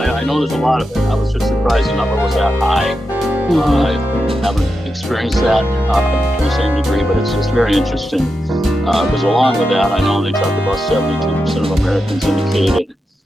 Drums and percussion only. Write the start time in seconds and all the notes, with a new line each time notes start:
0.05 open hi-hat
0.50 closed hi-hat
0.80 open hi-hat
0.95 open hi-hat
1.40 closed hi-hat
1.70 kick, ride
2.31 closed hi-hat
2.60 open hi-hat
2.76 open hi-hat
3.21 closed hi-hat
3.51 open hi-hat
3.66 open hi-hat
4.28 snare
4.42 snare
4.57 kick, crash
5.03 closed hi-hat
5.32 kick, ride
5.93 closed hi-hat
6.23 open hi-hat
6.39 open hi-hat
6.84 closed hi-hat
7.28 open hi-hat
7.73 closed hi-hat
8.03 open hi-hat
8.18 open hi-hat
8.63 snare, closed hi-hat
8.93 snare, ride
9.54 closed hi-hat
9.83 open hi-hat
9.99 open hi-hat
10.44 closed hi-hat
10.73 open hi-hat
10.88 open hi-hat
11.48 snare
11.63 snare
11.77 kick, crash
12.07 snare
12.21 hi-hat pedal, ride
12.37 snare
12.51 snare, ride
12.67 snare, ride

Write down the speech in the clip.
I, I, know there's a lot of it. I was just surprised the number was that high. Mm-hmm. Uh, haven't experienced that uh, to the same degree, but it's just very interesting because uh, along with that, I know they talked about 72% of Americans indicated